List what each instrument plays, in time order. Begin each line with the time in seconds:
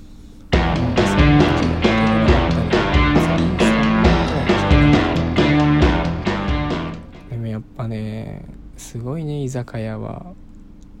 0.53 fingered electric bass E1, overdriven electric guitar E2, kick, snare, ride
0.76 fingered electric bass E1, overdriven electric guitar E2, ride
0.96 fingered electric bass G1, overdriven electric guitar G2, snare, ride
1.18 fingered electric bass D2, overdriven electric guitar D3, kick, ride
1.40 fingered electric bass E1, overdriven electric guitar E2, snare, ride
1.61 fingered electric bass E1, overdriven electric guitar E2, ride
1.84 fingered electric bass A1, overdriven electric guitar A2, snare, ride
2.07 ride
2.26 fingered electric bass E1, overdriven electric guitar E2, kick, snare, ride
2.50 fingered electric bass E1, overdriven electric guitar E2, ride
2.72 fingered electric bass G1, overdriven electric guitar G2, snare, ride
2.93 fingered electric bass D2, overdriven electric guitar D3, kick, ride
3.14 fingered electric bass E1, overdriven electric guitar E2, snare, ride
3.37 fingered electric bass E1, overdriven electric guitar E2, ride
3.60 fingered electric bass A1, overdriven electric guitar A2, snare, ride
3.83 ride
4.04 fingered electric bass E1, overdriven electric guitar E2, kick, snare, crash
4.25 fingered electric bass E1, overdriven electric guitar E2, ride
4.47 fingered electric bass G1, overdriven electric guitar G2, snare, ride
4.70 fingered electric bass D2, overdriven electric guitar D3, kick, ride
4.92 fingered electric bass E1, overdriven electric guitar E2, snare, ride
5.15 fingered electric bass E1, overdriven electric guitar E2, ride
5.37 fingered electric bass D2, overdriven electric guitar D3, snare, ride
5.59 ride
5.81 fingered electric bass E1, overdriven electric guitar E2, kick, snare, ride
6.02 fingered electric bass E1, overdriven electric guitar E2, ride
6.25 fingered electric bass G1, overdriven electric guitar G2, snare, ride
6.48 fingered electric bass D2, overdriven electric guitar D3, kick, ride
6.69 fingered electric bass E1, overdriven electric guitar E2, snare, ride
6.92 fingered electric bass E1, overdriven electric guitar E2, ride
7.14 fingered electric bass D2, overdriven electric guitar D3, snare, ride
7.37 snare
7.48 snare